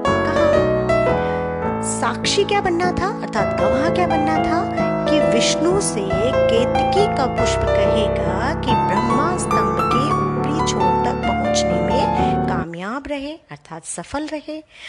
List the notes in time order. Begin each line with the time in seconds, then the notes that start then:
0.05 F#1 F#3 A3 E4 C#5
0.36 D5
0.53 B1 F#3 A3 D#4 D#5
0.89 E5
1.06 E2 E3 G#3 D4 B4
1.62 A1 A4
2.23 E3 A3 C#4
2.83 E3 A3 C#4
3.38 A0 A1 E5
3.59 C5
3.87 E3 A3 E4
4.10 G5
4.35 E3 A3 E4 F5
4.77 G#1 G#2 E5
5.06 D5
5.21 E3 B3 E4 E5
5.71 E3 B3 E4
6.10 A0 A1 E5
6.33 C5
6.56 E3 A3 A4
6.75 G5
6.97 E3 A3 A4 F5
7.38 C1 C2 E5
7.67 D5
7.83 E3 A3 A4 E5
8.25 E3 A3 A4
8.68 C#1 C#2 A5
8.97 B5
9.10 E3 A3 A4 C#6
9.51 E3 A3 A4 D6
9.79 E6
9.91 D1 D2 D6
10.11 C#6
10.37 F#3 B3 A4
10.59 B5
10.80 F#3 B3 A4 A5
11.23 D1 D2 F5
11.45 D5
11.70 F3 B3 A4
11.90 A5
12.00 G#5
12.16 D#1 D#2 F#3 C4 A4 F#5